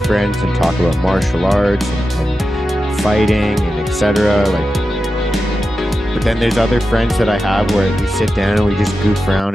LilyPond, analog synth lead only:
\new Staff \with { instrumentName = "Analog synth lead" } { \time 4/4 \key fis \major \tempo 4 = 102 b'2~ b'8 r4. | fis'4 gis'4 fis'4 ais'8 b'8~ | b'2~ b'8 r4. | fis'4 ais'4 gis'2 | }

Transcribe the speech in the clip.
friends and talk about martial arts and and fighting and etc. Like, but then there's other friends that I have where we sit down and we just goof around